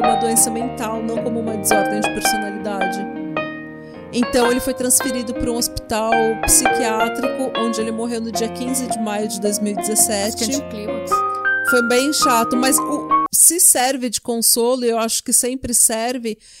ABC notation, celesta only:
X:1
M:4/4
L:1/8
Q:"Swing" 1/4=108
K:Ebmix
V:1 name="Celesta"
g2 f2 e2 c e | z8 | z8 | B2 d4 f2 |
f2 e f f2 e d | e' g' f'2 e'2 c' d' |]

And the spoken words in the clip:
uma doença mental, não como uma desordem de personalidade. Então, ele foi transferido para um hospital psiquiátrico, onde ele morreu no dia 15 de maio de Acho que 2017. anticlímax. Foi bem chato, mas o, se serve de consolo, eu acho que sempre serve.